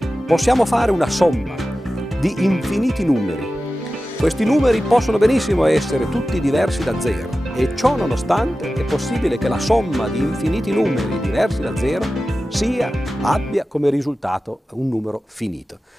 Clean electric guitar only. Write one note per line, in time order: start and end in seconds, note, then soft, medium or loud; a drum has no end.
0.02 0.16 D4 medium
0.02 0.15 G4 medium
0.02 0.14 C5 medium
0.15 muted clean electric guitar stroke soft
0.28 0.39 D4 medium
0.28 0.40 G4 medium
0.28 0.40 C5 medium
0.41 0.53 D4 medium
0.41 0.53 G4 medium
0.41 0.52 C5 medium
0.67 muted clean electric guitar stroke medium
0.80 0.95 D4 medium
0.80 0.94 G4 medium
0.80 0.92 C5 loud
0.93 muted clean electric guitar stroke soft
1.07 muted clean electric guitar stroke soft
1.19 1.31 D4 medium
1.19 1.32 G4 medium
1.19 1.33 C5 medium
1.46 muted clean electric guitar stroke soft
1.58 1.73 D4 medium
1.58 1.72 G4 loud
1.58 1.70 C5 medium
1.72 muted clean electric guitar stroke soft
1.85 muted clean electric guitar stroke soft
1.98 2.10 D4 medium
1.98 2.09 G4 medium
1.98 2.09 C5 medium
2.11 2.25 E4 medium
2.11 2.24 A4 medium
2.11 2.23 C5 medium
2.24 muted clean electric guitar stroke medium
2.37 2.48 E4 medium
2.37 2.49 A4 medium
2.37 2.49 C5 medium
2.50 2.62 E4 medium
2.50 2.62 A4 medium
2.50 2.61 C5 medium
2.76 muted clean electric guitar stroke medium
2.89 3.03 E4 medium
2.89 3.02 A4 medium
2.89 3.01 C5 medium
3.02 muted clean electric guitar stroke medium
3.15 muted clean electric guitar stroke soft
3.28 3.40 D4 soft
3.28 3.40 A4 medium
3.28 3.39 B4 medium
3.41 3.56 D4 medium
3.41 3.54 A4 medium
3.41 3.53 B4 loud
3.54 muted clean electric guitar stroke soft
3.80 muted clean electric guitar stroke soft
3.93 4.08 D4 medium
3.93 4.07 A4 medium
3.93 4.05 B4 medium
4.07 muted clean electric guitar stroke soft
4.20 4.34 D4 medium
4.20 4.33 G4 medium
4.20 4.32 C5 medium
4.33 muted clean electric guitar stroke medium
4.46 4.57 D4 medium
4.46 4.57 G4 medium
4.46 4.58 C5 medium
4.59 4.71 D4 medium
4.59 4.70 G4 medium
4.59 4.70 C5 medium
4.85 muted clean electric guitar stroke soft
4.98 5.12 D4 medium
4.98 5.11 G4 medium
4.98 5.10 C5 loud
5.11 muted clean electric guitar stroke soft
5.24 muted clean electric guitar stroke soft
5.37 5.49 D4 medium
5.37 5.50 G4 medium
5.37 5.50 C5 medium
5.50 muted clean electric guitar stroke soft
5.63 muted clean electric guitar stroke soft
5.76 5.90 D4 medium
5.76 5.89 G4 medium
5.76 5.88 C5 loud
5.89 muted clean electric guitar stroke soft
6.02 muted clean electric guitar stroke soft
6.15 6.27 D4 soft
6.15 6.27 G4 medium
6.15 6.26 C5 medium
6.28 6.43 F4 medium
6.28 6.41 A4 medium
6.28 6.40 C5 medium
6.41 muted clean electric guitar stroke soft
6.54 6.65 F4 medium
6.54 6.66 A4 medium
6.54 6.66 C5 medium
6.67 6.79 F4 medium
6.67 6.79 A4 medium
6.67 6.78 C5 medium
6.80 muted clean electric guitar stroke soft
6.93 muted clean electric guitar stroke soft
7.06 7.21 F4 medium
7.06 7.19 A4 medium
7.06 7.18 C5 medium
7.19 muted clean electric guitar stroke soft
7.33 muted clean electric guitar stroke soft
7.45 7.57 F4 medium
7.45 7.57 A4 medium
7.45 7.57 C5 medium
7.58 7.73 F4 loud
7.58 7.72 A4 medium
7.58 7.71 C5 loud
7.72 muted clean electric guitar stroke soft
7.98 muted clean electric guitar stroke medium
8.11 8.25 F4 medium
8.11 8.24 A4 medium
8.11 8.23 C5 medium
8.24 muted clean electric guitar stroke medium
8.37 8.51 D4 medium
8.37 8.50 G4 loud
8.37 8.49 C5 loud
8.50 muted clean electric guitar stroke medium
8.63 8.74 D4 medium
8.63 8.75 G4 medium
8.63 8.75 C5 medium
8.76 8.88 D4 medium
8.76 8.88 G4 medium
8.76 8.87 C5 medium
8.89 muted clean electric guitar stroke medium
9.02 muted clean electric guitar stroke medium
9.15 9.29 D4 medium
9.15 9.28 G4 medium
9.15 9.27 C5 loud
9.28 muted clean electric guitar stroke soft
9.41 muted clean electric guitar stroke soft
9.54 9.66 D4 medium
9.54 9.67 G4 medium
9.54 9.68 C5 medium
9.67 muted clean electric guitar stroke soft
9.80 muted clean electric guitar stroke medium
9.93 10.08 D4 medium
9.93 10.06 G4 medium
9.93 10.05 C5 medium
10.06 muted clean electric guitar stroke soft
10.20 muted clean electric guitar stroke soft
10.32 10.45 D4 medium
10.32 10.44 G4 medium
10.32 10.44 C5 medium
10.45 10.60 E4 medium
10.45 10.59 A4 medium
10.45 10.57 C5 medium
10.59 muted clean electric guitar stroke soft
10.71 10.83 E4 medium
10.71 10.83 A4 medium
10.71 10.83 C5 medium
10.85 10.97 E4 medium
10.85 10.96 A4 medium
10.85 10.96 C5 medium
11.11 muted clean electric guitar stroke soft
11.24 11.38 E4 medium
11.24 11.37 A4 medium
11.24 11.36 C5 loud
11.37 muted clean electric guitar stroke soft
11.50 muted clean electric guitar stroke soft
11.63 11.75 E4 medium
11.63 11.75 A4 medium
11.63 11.74 C5 medium
11.76 11.90 E4 medium
11.76 11.89 A4 loud
11.76 11.88 C5 loud
11.89 muted clean electric guitar stroke medium
12.15 muted clean electric guitar stroke soft
12.28 12.42 E4 medium
12.28 12.41 A4 medium
12.28 12.40 C5 loud
12.41 muted clean electric guitar stroke soft
12.54 12.68 D4 medium
12.54 12.67 G4 medium
12.54 12.66 C5 medium
12.67 muted clean electric guitar stroke soft
12.80 12.92 D4 medium
12.80 12.92 G4 medium
12.80 12.92 C5 medium
12.93 13.05 D4 medium
12.93 13.05 G4 medium
12.93 13.05 C5 medium
13.06 muted clean electric guitar stroke soft
13.19 muted clean electric guitar stroke medium
13.32 13.47 D4 medium
13.32 13.46 G4 medium
13.32 13.44 C5 medium
13.46 muted clean electric guitar stroke soft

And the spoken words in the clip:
possiamo fare una somma di infiniti numeri. Questi numeri possono benissimo essere tutti diversi da zero e ciò nonostante è possibile che la somma di infiniti numeri diversi da zero sia abbia come risultato un numero finito.